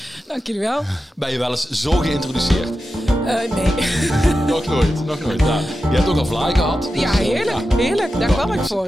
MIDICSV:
0, 0, Header, 1, 6, 480
1, 0, Start_track
1, 0, Key_signature, -2, "major"
1, 0, Tempo, 579151
1, 1593, Time_signature, 4, 2, 24, 8
1, 7188, End_track
2, 0, Start_track
2, 0, Title_t, "Clean electric guitar"
2, 0, Program_c, 0, 27
2, 1587, Note_on_c, 0, 60, 82
2, 1595, Note_on_c, 0, 62, 93
2, 1602, Note_on_c, 0, 69, 86
2, 1811, Note_off_c, 0, 60, 0
2, 1815, Note_off_c, 0, 62, 0
2, 1818, Note_off_c, 0, 69, 0
2, 1948, Note_on_c, 0, 69, 55
2, 1957, Note_on_c, 0, 62, 44
2, 1963, Note_on_c, 0, 60, 45
2, 2060, Note_off_c, 0, 69, 0
2, 2063, Note_off_c, 0, 60, 0
2, 2064, Note_off_c, 0, 62, 0
2, 2552, Note_on_c, 0, 60, 73
2, 2560, Note_on_c, 0, 62, 83
2, 2570, Note_on_c, 0, 70, 78
2, 2676, Note_off_c, 0, 70, 0
2, 2679, Note_off_c, 0, 62, 0
2, 2692, Note_off_c, 0, 60, 0
2, 2910, Note_on_c, 0, 69, 71
2, 2918, Note_on_c, 0, 62, 57
2, 2928, Note_on_c, 0, 60, 56
2, 3020, Note_off_c, 0, 69, 0
2, 3021, Note_off_c, 0, 60, 0
2, 3024, Note_off_c, 0, 62, 0
2, 3031, Note_on_c, 0, 60, 90
2, 3039, Note_on_c, 0, 62, 83
2, 3047, Note_on_c, 0, 69, 96
2, 3147, Note_off_c, 0, 69, 0
2, 3158, Note_off_c, 0, 62, 0
2, 3171, Note_off_c, 0, 60, 0
2, 3398, Note_on_c, 0, 69, 62
2, 3406, Note_on_c, 0, 67, 57
2, 3411, Note_on_c, 0, 62, 46
2, 3504, Note_off_c, 0, 69, 0
2, 3508, Note_off_c, 0, 67, 0
2, 3509, Note_off_c, 0, 62, 0
2, 3519, Note_on_c, 0, 62, 70
2, 3528, Note_on_c, 0, 67, 76
2, 3534, Note_on_c, 0, 69, 93
2, 3737, Note_off_c, 0, 62, 0
2, 3741, Note_off_c, 0, 67, 0
2, 3744, Note_off_c, 0, 69, 0
2, 3877, Note_on_c, 0, 69, 65
2, 3889, Note_on_c, 0, 67, 45
2, 3891, Note_on_c, 0, 62, 44
2, 3984, Note_off_c, 0, 69, 0
2, 3990, Note_off_c, 0, 67, 0
2, 3991, Note_off_c, 0, 62, 0
2, 4478, Note_on_c, 0, 62, 70
2, 4483, Note_on_c, 0, 67, 72
2, 4493, Note_on_c, 0, 70, 85
2, 4594, Note_off_c, 0, 70, 0
2, 4596, Note_off_c, 0, 67, 0
2, 4614, Note_off_c, 0, 62, 0
2, 4834, Note_on_c, 0, 69, 73
2, 4841, Note_on_c, 0, 67, 57
2, 4847, Note_on_c, 0, 62, 57
2, 4942, Note_off_c, 0, 69, 0
2, 4945, Note_off_c, 0, 62, 0
2, 4946, Note_off_c, 0, 67, 0
2, 4954, Note_on_c, 0, 62, 84
2, 4963, Note_on_c, 0, 67, 86
2, 4969, Note_on_c, 0, 69, 89
2, 5068, Note_off_c, 0, 69, 0
2, 5076, Note_off_c, 0, 67, 0
2, 5093, Note_off_c, 0, 62, 0
2, 5314, Note_on_c, 0, 69, 72
2, 5326, Note_on_c, 0, 67, 54
2, 5330, Note_on_c, 0, 62, 53
2, 5422, Note_off_c, 0, 69, 0
2, 5428, Note_off_c, 0, 67, 0
2, 5430, Note_off_c, 0, 62, 0
2, 5436, Note_on_c, 0, 59, 86
2, 5445, Note_on_c, 0, 61, 92
2, 5454, Note_on_c, 0, 68, 100
2, 5527, Note_off_c, 0, 59, 0
2, 5527, Note_on_c, 0, 60, 86
2, 5536, Note_off_c, 0, 61, 0
2, 5536, Note_on_c, 0, 62, 92
2, 5545, Note_off_c, 0, 68, 0
2, 5545, Note_on_c, 0, 69, 100
2, 5654, Note_off_c, 0, 60, 0
2, 5659, Note_off_c, 0, 62, 0
2, 5664, Note_off_c, 0, 69, 0
2, 5786, Note_on_c, 0, 69, 54
2, 5796, Note_on_c, 0, 62, 45
2, 5800, Note_on_c, 0, 60, 42
2, 5898, Note_off_c, 0, 69, 0
2, 5903, Note_off_c, 0, 62, 0
2, 5905, Note_off_c, 0, 60, 0
2, 6385, Note_on_c, 0, 60, 79
2, 6393, Note_on_c, 0, 62, 74
2, 6398, Note_on_c, 0, 70, 94
2, 6504, Note_off_c, 0, 70, 0
2, 6509, Note_off_c, 0, 62, 0
2, 6527, Note_off_c, 0, 60, 0
2, 6741, Note_on_c, 0, 69, 59
2, 6750, Note_on_c, 0, 62, 59
2, 6757, Note_on_c, 0, 60, 57
2, 6855, Note_off_c, 0, 69, 0
2, 6859, Note_off_c, 0, 62, 0
2, 6863, Note_off_c, 0, 60, 0
2, 7103, Note_on_c, 0, 60, 87
2, 7111, Note_on_c, 0, 62, 76
2, 7115, Note_on_c, 0, 69, 87
2, 7188, Note_off_c, 0, 60, 0
2, 7188, Note_off_c, 0, 62, 0
2, 7188, Note_off_c, 0, 69, 0
2, 7188, End_track
3, 0, Start_track
3, 0, Title_t, "French horn section"
3, 0, Program_c, 1, 60
3, 1588, Note_on_c, 1, 50, 74
3, 1589, Note_on_c, 1, 60, 69
3, 1590, Note_on_c, 1, 58, 66
3, 1591, Note_on_c, 1, 57, 66
3, 1591, Note_on_c, 1, 65, 72
3, 3253, Note_off_c, 1, 50, 0
3, 3254, Note_off_c, 1, 60, 0
3, 3255, Note_off_c, 1, 57, 0
3, 3255, Note_off_c, 1, 58, 0
3, 3267, Note_on_c, 1, 51, 78
3, 3268, Note_on_c, 1, 55, 72
3, 3268, Note_on_c, 1, 57, 68
3, 3270, Note_on_c, 1, 62, 72
3, 5408, Note_off_c, 1, 51, 0
3, 5408, Note_off_c, 1, 55, 0
3, 5409, Note_off_c, 1, 62, 0
3, 5423, Note_on_c, 1, 58, 71
3, 5426, Note_on_c, 1, 60, 72
3, 5427, Note_on_c, 1, 50, 76
3, 7188, Note_off_c, 1, 50, 0
3, 7188, Note_off_c, 1, 57, 0
3, 7188, Note_off_c, 1, 58, 0
3, 7188, Note_off_c, 1, 60, 0
3, 7188, Note_off_c, 1, 65, 0
3, 7188, End_track
4, 0, Start_track
4, 0, Title_t, "Fingered electric bass"
4, 0, Program_c, 2, 33
4, 1594, Note_on_c, 2, 34, 89
4, 1781, Note_off_c, 2, 34, 0
4, 1956, Note_on_c, 2, 34, 89
4, 2074, Note_on_c, 2, 46, 92
4, 2087, Note_off_c, 2, 34, 0
4, 2261, Note_off_c, 2, 46, 0
4, 2439, Note_on_c, 2, 45, 76
4, 2530, Note_off_c, 2, 45, 0
4, 2555, Note_on_c, 2, 46, 102
4, 2741, Note_off_c, 2, 46, 0
4, 2914, Note_on_c, 2, 34, 92
4, 3007, Note_off_c, 2, 34, 0
4, 3153, Note_on_c, 2, 34, 90
4, 3247, Note_off_c, 2, 34, 0
4, 3271, Note_on_c, 2, 39, 95
4, 3365, Note_off_c, 2, 39, 0
4, 3392, Note_on_c, 2, 38, 88
4, 3486, Note_off_c, 2, 38, 0
4, 3512, Note_on_c, 2, 39, 95
4, 3699, Note_off_c, 2, 39, 0
4, 3871, Note_on_c, 2, 39, 82
4, 3965, Note_off_c, 2, 39, 0
4, 3995, Note_on_c, 2, 51, 94
4, 4181, Note_off_c, 2, 51, 0
4, 4354, Note_on_c, 2, 46, 81
4, 4447, Note_off_c, 2, 46, 0
4, 4474, Note_on_c, 2, 51, 92
4, 4660, Note_off_c, 2, 51, 0
4, 4835, Note_on_c, 2, 39, 86
4, 4927, Note_off_c, 2, 39, 0
4, 5073, Note_on_c, 2, 39, 94
4, 5166, Note_off_c, 2, 39, 0
4, 5193, Note_on_c, 2, 32, 90
4, 5310, Note_off_c, 2, 32, 0
4, 5310, Note_on_c, 2, 33, 90
4, 5404, Note_off_c, 2, 33, 0
4, 5432, Note_on_c, 2, 34, 97
4, 5619, Note_off_c, 2, 34, 0
4, 5788, Note_on_c, 2, 34, 85
4, 5883, Note_off_c, 2, 34, 0
4, 5914, Note_on_c, 2, 46, 84
4, 6100, Note_off_c, 2, 46, 0
4, 6268, Note_on_c, 2, 45, 79
4, 6363, Note_off_c, 2, 45, 0
4, 6393, Note_on_c, 2, 46, 97
4, 6579, Note_off_c, 2, 46, 0
4, 6747, Note_on_c, 2, 34, 88
4, 6842, Note_off_c, 2, 34, 0
4, 6989, Note_on_c, 2, 34, 93
4, 7083, Note_off_c, 2, 34, 0
4, 7108, Note_on_c, 2, 32, 82
4, 7188, Note_off_c, 2, 32, 0
4, 7188, End_track
5, 0, Start_track
5, 0, Title_t, "Muted clean electric guitar strokes"
5, 1831, Note_on_c, 9, 29, 44
5, 1914, Note_off_c, 9, 29, 0
5, 2073, Note_on_c, 9, 29, 42
5, 2156, Note_off_c, 9, 29, 0
5, 2194, Note_on_c, 9, 29, 51
5, 2276, Note_off_c, 9, 29, 0
5, 2438, Note_on_c, 9, 29, 46
5, 2521, Note_off_c, 9, 29, 0
5, 2679, Note_on_c, 9, 29, 43
5, 2762, Note_off_c, 9, 29, 0
5, 2794, Note_on_c, 9, 29, 38
5, 2877, Note_off_c, 9, 29, 0
5, 3157, Note_on_c, 9, 29, 44
5, 3240, Note_off_c, 9, 29, 0
5, 3275, Note_on_c, 9, 29, 46
5, 3358, Note_off_c, 9, 29, 0
5, 3759, Note_on_c, 9, 29, 33
5, 3842, Note_off_c, 9, 29, 0
5, 4005, Note_on_c, 9, 29, 35
5, 4088, Note_off_c, 9, 29, 0
5, 4122, Note_on_c, 9, 29, 52
5, 4204, Note_off_c, 9, 29, 0
5, 4353, Note_on_c, 9, 29, 52
5, 4436, Note_off_c, 9, 29, 0
5, 4598, Note_on_c, 9, 29, 48
5, 4681, Note_off_c, 9, 29, 0
5, 4716, Note_on_c, 9, 29, 41
5, 4799, Note_off_c, 9, 29, 0
5, 5078, Note_on_c, 9, 29, 43
5, 5161, Note_off_c, 9, 29, 0
5, 5197, Note_on_c, 9, 29, 32
5, 5280, Note_off_c, 9, 29, 0
5, 5677, Note_on_c, 9, 29, 33
5, 5760, Note_off_c, 9, 29, 0
5, 5914, Note_on_c, 9, 29, 46
5, 5997, Note_off_c, 9, 29, 0
5, 6030, Note_on_c, 9, 29, 41
5, 6113, Note_off_c, 9, 29, 0
5, 6268, Note_on_c, 9, 29, 47
5, 6351, Note_off_c, 9, 29, 0
5, 6507, Note_on_c, 9, 29, 43
5, 6590, Note_off_c, 9, 29, 0
5, 6628, Note_on_c, 9, 29, 39
5, 6711, Note_off_c, 9, 29, 0
5, 6987, Note_on_c, 9, 29, 45
5, 7070, Note_off_c, 9, 29, 0
5, 7188, End_track
6, 0, Start_track
6, 0, Title_t, "Drums"
6, 1590, Note_on_c, 9, 42, 56
6, 1592, Note_on_c, 9, 36, 101
6, 1673, Note_off_c, 9, 42, 0
6, 1675, Note_off_c, 9, 36, 0
6, 1834, Note_on_c, 9, 46, 65
6, 1916, Note_off_c, 9, 46, 0
6, 1955, Note_on_c, 9, 42, 46
6, 2038, Note_off_c, 9, 42, 0
6, 2070, Note_on_c, 9, 42, 58
6, 2074, Note_on_c, 9, 36, 114
6, 2081, Note_on_c, 9, 38, 112
6, 2153, Note_off_c, 9, 42, 0
6, 2157, Note_off_c, 9, 36, 0
6, 2164, Note_off_c, 9, 38, 0
6, 2316, Note_on_c, 9, 46, 71
6, 2399, Note_off_c, 9, 46, 0
6, 2434, Note_on_c, 9, 42, 45
6, 2517, Note_off_c, 9, 42, 0
6, 2553, Note_on_c, 9, 42, 64
6, 2555, Note_on_c, 9, 36, 102
6, 2636, Note_off_c, 9, 42, 0
6, 2638, Note_off_c, 9, 36, 0
6, 2792, Note_on_c, 9, 46, 80
6, 2875, Note_off_c, 9, 46, 0
6, 2915, Note_on_c, 9, 42, 40
6, 2998, Note_off_c, 9, 42, 0
6, 3025, Note_on_c, 9, 42, 58
6, 3034, Note_on_c, 9, 36, 98
6, 3043, Note_on_c, 9, 38, 88
6, 3108, Note_off_c, 9, 42, 0
6, 3117, Note_off_c, 9, 36, 0
6, 3125, Note_off_c, 9, 38, 0
6, 3268, Note_on_c, 9, 46, 57
6, 3351, Note_off_c, 9, 46, 0
6, 3389, Note_on_c, 9, 42, 47
6, 3472, Note_off_c, 9, 42, 0
6, 3511, Note_on_c, 9, 36, 106
6, 3513, Note_on_c, 9, 42, 57
6, 3594, Note_off_c, 9, 36, 0
6, 3596, Note_off_c, 9, 42, 0
6, 3754, Note_on_c, 9, 46, 67
6, 3837, Note_off_c, 9, 46, 0
6, 3874, Note_on_c, 9, 42, 49
6, 3957, Note_off_c, 9, 42, 0
6, 3989, Note_on_c, 9, 42, 62
6, 3993, Note_on_c, 9, 36, 111
6, 3999, Note_on_c, 9, 38, 120
6, 4071, Note_off_c, 9, 42, 0
6, 4076, Note_off_c, 9, 36, 0
6, 4082, Note_off_c, 9, 38, 0
6, 4231, Note_on_c, 9, 46, 63
6, 4314, Note_off_c, 9, 46, 0
6, 4350, Note_on_c, 9, 42, 46
6, 4433, Note_off_c, 9, 42, 0
6, 4468, Note_on_c, 9, 42, 65
6, 4472, Note_on_c, 9, 36, 113
6, 4550, Note_off_c, 9, 42, 0
6, 4555, Note_off_c, 9, 36, 0
6, 4709, Note_on_c, 9, 46, 79
6, 4792, Note_off_c, 9, 46, 0
6, 4833, Note_on_c, 9, 42, 43
6, 4915, Note_off_c, 9, 42, 0
6, 4945, Note_on_c, 9, 42, 56
6, 4954, Note_on_c, 9, 36, 93
6, 4963, Note_on_c, 9, 38, 98
6, 5028, Note_off_c, 9, 42, 0
6, 5037, Note_off_c, 9, 36, 0
6, 5046, Note_off_c, 9, 38, 0
6, 5187, Note_on_c, 9, 46, 59
6, 5270, Note_off_c, 9, 46, 0
6, 5303, Note_on_c, 9, 42, 50
6, 5386, Note_off_c, 9, 42, 0
6, 5431, Note_on_c, 9, 42, 53
6, 5432, Note_on_c, 9, 36, 96
6, 5514, Note_off_c, 9, 42, 0
6, 5515, Note_off_c, 9, 36, 0
6, 5676, Note_on_c, 9, 46, 71
6, 5759, Note_off_c, 9, 46, 0
6, 5793, Note_on_c, 9, 42, 54
6, 5797, Note_on_c, 9, 38, 33
6, 5876, Note_off_c, 9, 42, 0
6, 5880, Note_off_c, 9, 38, 0
6, 5909, Note_on_c, 9, 42, 61
6, 5913, Note_on_c, 9, 36, 110
6, 5919, Note_on_c, 9, 38, 97
6, 5991, Note_off_c, 9, 42, 0
6, 5996, Note_off_c, 9, 36, 0
6, 6002, Note_off_c, 9, 38, 0
6, 6149, Note_on_c, 9, 46, 66
6, 6232, Note_off_c, 9, 46, 0
6, 6268, Note_on_c, 9, 42, 45
6, 6351, Note_off_c, 9, 42, 0
6, 6387, Note_on_c, 9, 42, 66
6, 6392, Note_on_c, 9, 36, 97
6, 6470, Note_off_c, 9, 42, 0
6, 6475, Note_off_c, 9, 36, 0
6, 6626, Note_on_c, 9, 46, 76
6, 6709, Note_off_c, 9, 46, 0
6, 6748, Note_on_c, 9, 42, 43
6, 6830, Note_off_c, 9, 42, 0
6, 6860, Note_on_c, 9, 42, 56
6, 6871, Note_on_c, 9, 36, 100
6, 6878, Note_on_c, 9, 38, 91
6, 6943, Note_off_c, 9, 42, 0
6, 6954, Note_off_c, 9, 36, 0
6, 6961, Note_off_c, 9, 38, 0
6, 7102, Note_on_c, 9, 46, 57
6, 7185, Note_off_c, 9, 46, 0
6, 7188, End_track
0, 0, End_of_file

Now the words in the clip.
Dank jullie wel. Ben je wel eens zo geïntroduceerd? Eh, nee. Nog nooit, nog nooit. Nou, je hebt ook al vlaai gehad. dus, ja, eh, heerlijk. heerlijk. Daar kwam ik voor.